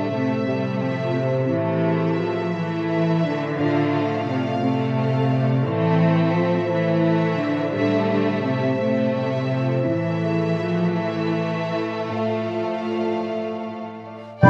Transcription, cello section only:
Already playing: D3
0.12 C3
0.46 C3
1.48 E3
2.19 F3
2.54 E3
3.23 D3
4.27 C3
4.61 C3
5.64 E3
6.34 F3
6.69 E3
7.39 D3
8.44 C3
8.79 C3
9.86 E3
10.60 F3
10.97 E3
11.72 E3
12.11 A2
14.43 D4

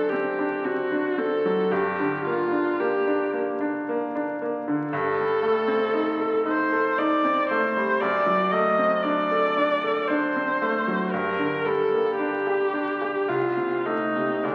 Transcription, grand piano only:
Already playing: F#2 F#3 C4 D4
0.13 C4
0.39 D4
0.65 C4
0.92 D4
1.18 C4
1.45 F#3
1.72 G2
2.00 D3
2.27 A#3
2.52 D4
2.80 A#3
3.07 D4
3.33 A#3
3.61 D4
3.89 A#3
4.15 D4
4.42 A#3
4.68 D3
4.93 G2
5.19 G3
5.43 A3
5.68 C4
5.94 D#4
6.20 A4
6.46 D#4
6.72 A4
6.98 D#4
7.24 C4
7.51 A3
7.77 G3
8.02 F#2
8.26 F#3
8.52 A3
8.79 C4
9.04 D4
9.31 A4
9.57 D4
9.84 A4
10.10 D4
10.36 C4
10.62 A3
10.88 F#3
11.14 G2
11.39 D3
11.66 G3
11.92 A#3
12.19 D4
12.47 G4
12.73 D4
13.01 G4
13.29 C2
13.57 C3
13.86 A3
14.16 C3
14.44 D2

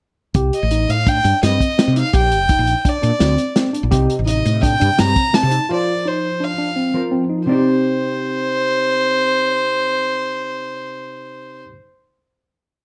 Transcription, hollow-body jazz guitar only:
3.92 C3 C4 D#4 D#5
5.70 F3 F4 A#4 C5
6.94 F3 F4 A#4 C5
7.46 C3 C4 D#4 D5

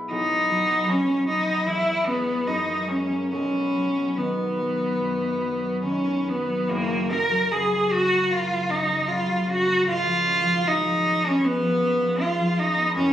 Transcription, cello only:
0.12 D#4
0.89 C#4
1.28 D#4
1.67 E4
2.06 B3
2.47 D#4
2.88 C#4
3.31 C#4
4.17 B3
5.84 C#4
6.29 B3
6.69 A#3
7.12 A#4
7.52 G#4
7.91 F#4
8.30 F4
8.70 D#4
9.08 F4
9.50 F#4
9.88 F4
10.67 D#4
11.27 C#4
11.45 B3
12.21 F4
12.59 D#4
12.95 C#4

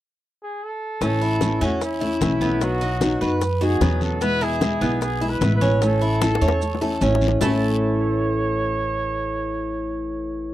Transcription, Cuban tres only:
1.01 C#4
1.21 E4
1.61 C#4
2.01 E4
2.41 B3
2.81 D#4
3.01 F#4
3.21 B4
3.61 F#4
3.81 B3
4.21 B3
4.41 E4
4.81 B3
5.21 E4
5.61 C#4
6.01 E4
6.22 A4
6.42 C#5
6.82 A4
7.01 C#4
7.41 A3 E4 A4

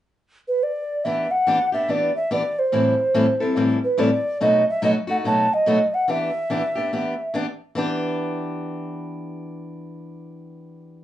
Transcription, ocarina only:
0.48 B4
0.63 D5
1.04 E5
1.31 F#5
1.73 E5
1.90 D5
2.16 E5
2.33 D5
2.59 C5
3.84 B4
4.00 D5
4.42 D#5
4.70 E5
4.84 D#5
5.10 F#5
5.27 A5
5.54 D#5
5.94 F#5
6.11 E5

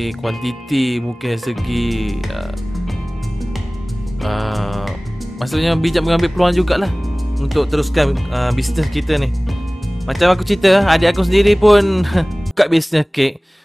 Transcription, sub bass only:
1.58 F1
4.55 D#1
5.53 F1
5.86 F1
6.52 A#1
6.85 A#1
9.82 G#1
10.81 A#1
11.14 A#1
11.80 D#2
12.13 F1

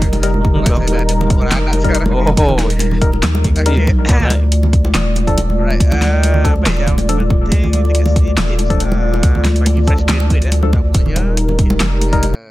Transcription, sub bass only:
Already playing: F1
0.66 D#1
1.52 F1
2.37 D#1
3.23 D#2
4.09 D2
4.95 D#1
5.80 D2
6.66 D#1
7.52 D2
8.37 D#1
9.23 D2
10.09 D2
10.95 D#1
11.80 F1

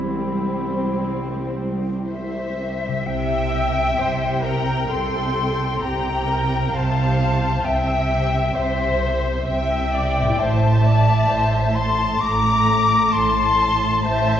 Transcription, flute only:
2.10 E5
3.07 G5
4.44 A#5
4.90 C6
5.82 A#5
6.74 A5
7.65 G5
8.56 E5
9.47 G5
10.39 A5
11.75 C6
12.21 D6
13.13 C6
14.03 A5

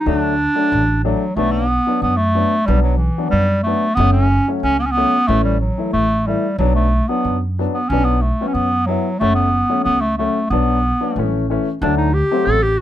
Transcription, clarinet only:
0.08 D4
1.04 F#3
1.36 A3
1.51 B3
2.02 B3
2.17 A3
2.66 G3
2.82 F#3
2.97 E3
3.30 G3
3.63 A3
3.95 B3
4.12 C#4
4.62 C#4
4.79 B3
4.86 C#4
4.92 B3
5.27 A3
5.44 G3
5.60 F#3
5.93 A3
6.27 G3
6.58 F#3
6.75 A3
7.08 B3
7.74 B3
7.89 C#4
8.05 B3
8.21 A3
8.48 C#4
8.54 B3
8.86 F#3
9.19 A3
9.35 B3
9.84 B3
10.01 A3
10.17 A3
10.50 B3
11.81 D4
11.97 D#4
12.14 G4
12.45 A4
12.62 G4
12.78 F#4

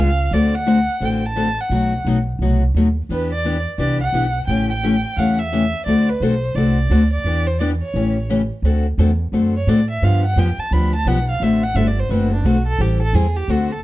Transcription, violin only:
0.00 F5
0.34 D5
0.56 F#5
1.05 G5
1.26 A5
1.61 F#5
3.12 B4
3.32 D5
3.79 D5
4.00 F#5
4.47 G5
4.70 G5
5.16 F5 F#5
5.39 E5
5.87 D5
6.09 B4
6.22 C5
6.56 D5
7.13 D5
7.47 C5
7.60 D5
7.82 C#5
9.57 C#5
9.69 D5
9.91 E5
10.05 F5
10.25 F#5
10.39 G5
10.60 A5
10.73 B5
10.96 A5
11.08 F#5
11.30 F5
11.43 E5
11.64 F#5
11.76 E5
11.87 D5
12.00 C5
12.11 B4
12.34 D4
12.47 F#4
12.67 A4
12.81 G4
13.02 A4
13.15 G#4
13.37 G4
13.51 F#4
13.72 A4

